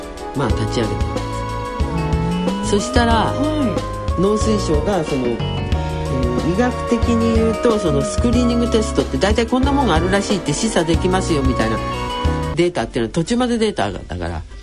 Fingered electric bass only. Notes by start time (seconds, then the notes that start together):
0.50 A1
1.80 C#2
2.13 B1
2.47 muted fingered electric bass stroke
2.64 G#1
2.96 F#1
3.11 G#1
4.42 A#1
4.75 G#1
5.26 muted fingered electric bass stroke
5.41 F#1
5.73 D#2
7.03 F#2
7.36 F2
7.69 muted fingered electric bass stroke
7.87 C#2
8.19 B1
8.34 C#2
9.63 C2
9.96 A#1
10.94 B1
12.25 D#2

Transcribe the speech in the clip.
まあ、立ち上げたわけです。そしたら、はい、農水省がそのえー、医学的に言うとそのスクリーニングテストって大体こんなもんがあるらしいって示唆できますよみたいなデータっていうのは途中までデータだから、